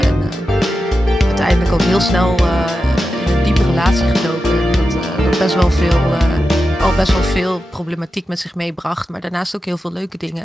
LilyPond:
<<
  \new Staff \with { instrumentName = "Horn section" } { \time 4/4 \key g \minor \tempo 4 = 102 r1 | r1 | r4 r16 <g' bes' d''>16 r8 <g' bes' d''>16 r4 r16 <g' bes' d''>8 | <bes a' d''>8 r2. r8 | }
  \new Staff \with { instrumentName = "Analog polysynth" } { \time 4/4 \key g \minor r8. <bes g' a' f''>8. r16 <bes g' a' g''>4 r16 <bes g' a' f''>8. r16 | <bes ees' f' d''>4 r16 <bes ees' f' d''>4 r16 <bes ees' f' d''>8. r16 <bes ees' f' d''>8~ | <bes ees' f' d''>8 r16 <bes ees' f' a'>8. r16 <bes ees' f' d''>4 r16 <bes ees' f' d''>8. r16 | <bes g' a' f''>8 r2. r8 | }
  \new Staff \with { instrumentName = "String machine" } { \time 4/4 \key g \minor <f bes g' a'>1 | <ees f' d''>1~ | <ees f' d''>1 | <f bes g' a'>8 r2. r8 | }
  \new Staff \with { instrumentName = "Analog synth bass" } { \clef bass \time 4/4 \key g \minor g,,8 r16 g,,16 r8 bes,,8 g,8 r16 g,,16 bes,,8 bes,,8 | c,8 r16 c,16 r8 c,8 c8 r16 c,16 r8 bes,,8 | c,8 r16 c,16 r8 d,8 c8 r16 d,16 ees,8 f,,8 | g,,8 r2. r8 | }
  \new DrumStaff \with { instrumentName = "Drums" } \drummode { \time 4/4 <hh bd>8 hh8 <hh sn>8 hh8 <hh bd>8 <hh bd>16 hh16 <hh sn>8 hh8 | <hh bd>8 hh8 <hh sn>8 hh8 <hh bd>8 <hh bd>8 <hh sn>8 hh8 | <hh bd>8 hh8 <hh sn>8 <hh bd>16 hh16 <hh bd>8 <hh bd>8 <hh sn>8 hho8 | <bd sn>4 r4 r4 r4 | }
>>